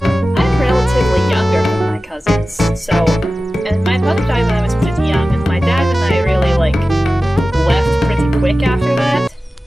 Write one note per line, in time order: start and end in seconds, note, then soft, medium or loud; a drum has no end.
0.00 0.34 F#2 loud
0.00 0.22 G3 medium
0.00 0.16 C#4 medium
0.00 0.16 C#5 medium
0.00 0.21 C#5 loud
0.00 0.16 C#6 medium
0.05 high bongo medium
0.05 high conga soft
0.05 low conga medium
0.05 claves medium
0.22 0.35 A#3 medium
0.22 0.35 A#4 medium
0.22 0.35 A#5 medium
0.22 high conga soft
0.37 1.11 B1 medium
0.37 0.71 E3 medium
0.37 0.63 F#3 medium
0.37 0.72 G4 medium
0.37 0.63 F#5 medium
0.37 0.64 F#6 medium
0.37 high bongo medium
0.37 low bongo medium
0.37 high conga medium
0.53 high bongo soft
0.53 high conga medium
0.53 claves medium
0.69 0.95 F#3 medium
0.69 0.85 F#3 medium
0.69 0.95 F#4 medium
0.69 0.87 A4 loud
0.69 0.95 F#5 medium
0.69 high bongo medium
0.69 high conga soft
0.85 1.32 F#3 medium
0.85 1.34 B4 loud
0.85 high bongo soft
0.85 high conga soft
1.01 1.27 A3 medium
1.01 1.27 A4 medium
1.01 1.28 A5 medium
1.01 high bongo medium
1.01 high conga medium
1.01 claves medium
1.17 1.61 F#2 loud
1.17 high bongo soft
1.17 high conga soft
1.32 1.96 F#3 medium
1.32 1.46 B3 medium
1.32 1.96 A4 medium
1.32 1.46 B4 medium
1.32 1.46 B5 medium
1.32 high bongo medium
1.32 high conga soft
1.48 1.75 A3 medium
1.48 1.75 A4 medium
1.48 1.75 A5 medium
1.48 high bongo soft
1.48 high conga soft
1.64 1.94 G#2 medium
1.64 high bongo medium
1.64 low bongo medium
1.64 high conga soft
1.64 claves medium
1.80 1.93 F#4 medium
1.80 1.94 F#5 medium
1.80 1.94 F#6 medium
2.27 2.40 G#1 loud
2.27 2.35 G#3 loud
2.27 2.38 G#4 loud
2.27 2.35 G#4 medium
2.27 2.38 C5 loud
2.27 2.38 D#5 loud
2.27 low bongo loud
2.27 high conga loud
2.27 claves loud
2.59 2.72 A1 loud
2.59 2.68 E3 medium
2.59 2.70 A4 medium
2.59 2.67 A4 loud
2.59 2.70 C#5 loud
2.59 2.70 E5 medium
2.59 low bongo loud
2.59 high conga medium
2.59 claves loud
2.90 3.03 A1 medium
2.90 2.99 E3 loud
2.90 2.98 A4 medium
2.90 3.02 A4 loud
2.90 3.02 C#5 loud
2.90 3.02 E5 loud
2.90 low bongo loud
2.90 high conga medium
2.90 claves loud
3.06 3.19 A1 medium
3.06 3.16 E3 medium
3.06 3.14 A4 loud
3.06 3.18 A4 loud
3.06 3.18 C#5 medium
3.06 3.18 E5 medium
3.06 low bongo loud
3.06 high conga loud
3.06 claves loud
3.22 3.50 F#3 medium
3.22 3.50 F#4 medium
3.22 3.50 F#5 medium
3.22 high bongo medium
3.22 high conga soft
3.39 high bongo soft
3.39 high conga soft
3.54 3.81 A3 medium
3.54 3.81 A4 medium
3.54 3.81 C#5 medium
3.54 high bongo medium
3.54 high conga medium
3.54 claves medium
3.70 4.16 F#2 loud
3.70 high bongo soft
3.70 high conga soft
3.86 4.00 F#3 medium
3.86 4.00 F#4 medium
3.86 4.00 F#5 medium
3.86 high bongo medium
3.86 high conga soft
4.02 4.29 A3 medium
4.02 4.19 G4 medium
4.02 4.29 A4 medium
4.02 4.29 C#5 medium
4.02 high bongo soft
4.02 high conga soft
4.18 4.93 A#1 medium
4.18 4.35 A4 medium
4.18 high bongo medium
4.18 low bongo medium
4.18 high conga soft
4.18 claves medium
4.33 4.61 F3 medium
4.33 4.61 F4 medium
4.33 4.52 A#4 medium
4.33 4.61 F5 medium
4.49 4.66 G#4 medium
4.49 high bongo medium
4.49 high conga soft
4.49 claves medium
4.65 4.92 G#3 medium
4.65 4.84 C4 medium
4.65 4.92 G#4 medium
4.65 4.93 A#4 medium
4.65 high bongo soft
4.65 high conga soft
4.82 5.01 F4 medium
4.82 high bongo medium
4.82 high conga medium
4.97 5.28 D#2 loud
4.97 5.11 D#3 medium
4.97 5.11 D#4 medium
4.97 5.47 G4 medium
4.97 5.11 D#5 medium
4.97 high bongo soft
4.97 high conga soft
5.14 5.27 G3 medium
5.14 5.27 G4 medium
5.14 5.28 A#4 medium
5.14 high bongo medium
5.14 high conga soft
5.14 low conga medium
5.14 claves medium
5.30 5.45 D#2 medium
5.30 5.57 G3 medium
5.30 5.57 G4 medium
5.30 5.57 A#4 medium
5.30 high conga soft
5.30 low conga medium
5.46 6.21 F2 medium
5.46 high bongo medium
5.46 low bongo medium
5.46 high conga medium
5.61 5.75 F3 medium
5.61 5.75 F4 medium
5.61 5.80 C#5 medium
5.61 5.75 F5 medium
5.61 high bongo soft
5.61 high conga medium
5.61 claves medium
5.78 6.04 F3 medium
5.78 6.04 F4 medium
5.78 5.93 C5 medium
5.78 6.05 F5 medium
5.78 high bongo medium
5.78 high conga soft
5.94 6.12 B4 loud
5.94 high bongo soft
5.94 high conga soft
6.09 6.36 A3 medium
6.09 6.36 A4 medium
6.09 6.26 A4 medium
6.09 6.36 C5 medium
6.09 high bongo medium
6.09 high conga medium
6.09 claves medium
6.26 6.71 C2 loud
6.26 6.43 F#4 medium
6.26 high bongo soft
6.26 high conga soft
6.41 6.55 F3 medium
6.41 6.55 F4 medium
6.41 6.58 G4 loud
6.41 6.55 F5 medium
6.41 high bongo medium
6.41 high conga soft
6.57 6.84 A3 medium
6.57 6.74 C4 soft
6.57 6.84 A4 medium
6.57 6.85 C5 medium
6.57 high bongo soft
6.57 high conga soft
6.74 7.48 F#1 medium
6.74 6.89 E4 medium
6.74 high bongo medium
6.74 low bongo medium
6.74 high conga soft
6.74 claves medium
6.89 7.16 E3 medium
6.89 7.16 E4 medium
6.89 7.07 G4 loud
6.89 7.16 E5 medium
7.06 7.21 F#4 medium
7.06 high bongo medium
7.06 high conga soft
7.06 claves medium
7.21 7.48 A#3 medium
7.21 7.38 G4 medium
7.21 7.48 A#4 medium
7.21 7.48 C#5 medium
7.21 high bongo soft
7.21 high conga soft
7.37 7.51 A#4 medium
7.37 high bongo medium
7.37 high conga loud
7.52 7.84 C#2 loud
7.52 7.67 E3 medium
7.52 7.67 E4 medium
7.52 7.70 B4 loud
7.52 7.68 E5 medium
7.52 high bongo soft
7.52 high conga soft
7.69 7.83 A#3 medium
7.69 8.33 A#4 medium
7.69 7.83 A#4 medium
7.69 7.83 C#5 medium
7.69 high bongo medium
7.69 high conga soft
7.69 low conga medium
7.69 claves medium
7.86 8.01 C#2 medium
7.86 8.12 A#3 medium
7.86 8.12 A#4 medium
7.86 8.12 C#5 medium
7.86 high conga soft
7.86 low conga medium
8.02 8.76 B1 medium
8.02 high bongo medium
8.02 low bongo medium
8.02 high conga medium
8.17 8.31 D3 medium
8.17 8.32 D4 medium
8.17 8.32 D5 medium
8.17 high bongo soft
8.17 high conga medium
8.17 claves medium
8.33 8.60 D3 medium
8.33 8.60 D4 medium
8.33 8.60 D5 medium
8.33 high bongo medium
8.50 high bongo soft
8.50 high conga soft
8.66 8.92 F#3 medium
8.66 8.92 F#4 medium
8.66 8.92 A4 medium
8.66 high bongo medium
8.66 high conga medium
8.66 claves medium
8.81 9.26 B2 medium
8.81 8.99 C#5 medium
8.81 high bongo soft
8.81 high conga soft
8.97 9.10 D3 medium
8.97 9.11 D4 medium
8.97 9.11 D5 medium
8.97 9.15 D5 loud
8.97 high bongo medium
8.97 high conga soft
9.13 9.28 F#3 medium
9.13 9.28 F#4 medium
9.13 9.28 A4 medium
9.13 9.28 C#5 medium
9.13 high bongo soft
9.13 high conga soft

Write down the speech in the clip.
I'm relatively younger than my cousins, so and my mother died when I was pretty young, and my dad and I really like left pretty quick after that.